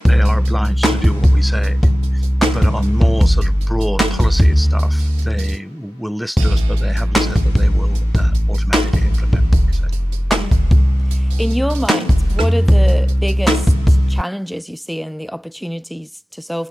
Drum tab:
CC |--------------------------------|--------------------------------|--------------------------------|--------------------------------|
HH |x---x---x---x---x---x---x-------|x---x---x---x---x---x---x-------|x---x---x---x---x---x---x-------|x---o---x---xxxx----------------|
CP |----------------x---------------|----------------x---------------|----------------x---------------|--------------------------------|
SD |----------------o---------------|----------------o---------------|----------------o---------------|--------------------------------|
BD |o-------------------o---o-------|----o---------------o-------o---|o-------------------o---o-------|--------------------------------|

CC |x-------------------------------|--------------------------------|--------------------------------|--------------------------------|
HH |----x---x---x---x---x---x-------|x---x---x---x---x---x---x-------|x---x---x---x---x---x---x-------|x---o---x---xxxxx---x---x-------|
CP |----------------x---------------|----------------x---------------|----------------x---------------|----------------x---------------|
SD |----------------o---------------|----------------o---------------|----------------o---------------|----------------o---------r-----|
BD |o-------------------o---o-------|----o---------------o-------o---|o-------------------o---o-------|--------------------o-----------|

CC |--------------------------------|
HH |x---x---x---x---x---x---x-------|
CP |----------------x---------------|
SD |----------------o---------------|
BD |o-------------------o---o-------|